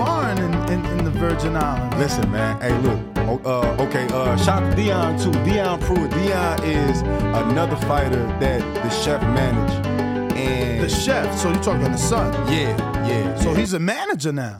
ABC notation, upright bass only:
X:1
M:4/4
L:1/8
Q:1/4=193
K:D
V:1 name="Upright bass" clef=bass
A,,,3 A,,,2 A,,, G,,,2- | G,,,3 D,,3 A,,,2 | z A,,, A,,, z A,,, z2 A,,, | z3 F,,3 G,,2- |
G,,3 D,,2 D,, E,,2- | E,,3 B,,,3 A,,,2- | A,,,3 E,,2 E,, D,,2- | D,,3 A,,,3 G,,,2- |
G,,,3 D,,3 E,,2- | E,,3 B,,,3 A,,,2- | A,,,3 A,,3 D,,2 |]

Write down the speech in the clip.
sparring in, in, in the Virgin Islands? Listen, man. Hey, look. Uh, okay. Uh, shout out to Dion too. Dion Pruitt. Dion is another fighter that the chef managed. And The chef. So you talking the son? Yeah, yeah. So yeah. he's a manager now.